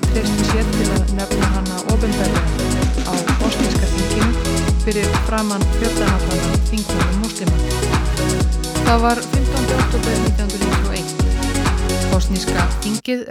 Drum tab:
CC |------------------------------------------------|------------------------------------------------|x-----------------------------------------------|------------------------------------------------|
RD |------------------------------------------------|------------------------------------------------|------x-----------x-----------x-----------x-----|------x-----------x-----------x-----------x-----|
HH |x--x--o--x--x--x--o--x--x--x--o--x--x--x--o--x--|x--x--o--x--x--o--o--x--x--x--o--x--x--x--o--x--|x--x--o--x--x--x--o--x--x--x--o--x--x--x--o--x--|x--x--o--x--x--o--o--x--x--x--o--x--x--x--o--x--|
SH |x--x-----x--x--x-----x--x--x-----x--x--x-----x--|x--x-----x--x--x-----x--x--x-----x--x--x-----x--|x--x-----x--x--x-----x--x--x-----x--x--x-----x--|x--x-----x--x--x-----x--x--x-----x--x--x-----x--|
CP |------------x-----------------------x-----------|------------x-----------------------x-----------|------------x-----------------------x-----------|------------x-----------------------x-----------|
SD |------------------------------------------------|------------------------o---o---o---o---o---o---|------------------------------------------------|------------------------------------------------|
BD |o-----------o-----------o-----------o-----------|o-----------o-----------o-----------o-----------|o-----------o-----------o-----------o-----------|o-----------o-----------o-----------o-----------|

CC |------------------------------------------------|------------------------------------------------|------------------------------------------------|
RD |------x-----------x-----------x-----------x-----|------x-----------x-----------x-----------x-----|------x-----------x-----------x-----------x-----|
HH |x--x--o--x--x--x--o--x--x--x--o--x--x--x--o--x--|x--x--o--x--x--o--o--x--x--x--o--x--x--x--o--x--|x--x--o--x--x--x--o--x--x--x--o--x--x--x--o--x--|
SH |x--x-----x--x--x-----x--x--x-----x--x--x-----x--|x--x-----x--x--x-----x--x--x-----x--x--x-----x--|x--x-----x--x--x-----x--x--x-----x--x--x-----x--|
CP |------------x-----------------------x-----------|------------x-----------------------x-----------|------------x-----------------------x-----------|
SD |------------------------------------------------|------------------------------------------------|------------------------------------------------|
BD |o-----------o-----------o-----------o-----------|o-----------o-----------o-----------o-----------|o-----------o-----------o-----------o-----------|